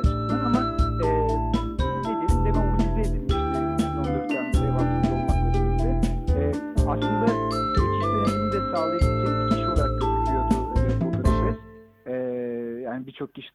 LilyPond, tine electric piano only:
\new Staff \with { instrumentName = "Tine electric piano" } { \time 9/8 \key a \minor \tempo 4. = 80 <a d' g' d''>1~ <a d' g' d''>8 | <a d' g' b'>1~ <a d' g' b'>8 | <a d' g' b'>1~ <a d' g' b'>8 | <a d' g' c''>1~ <a d' g' c''>8 |
<a d' g' a'>1~ <a d' g' a'>8 | <a d' g' c''>8 r1 | }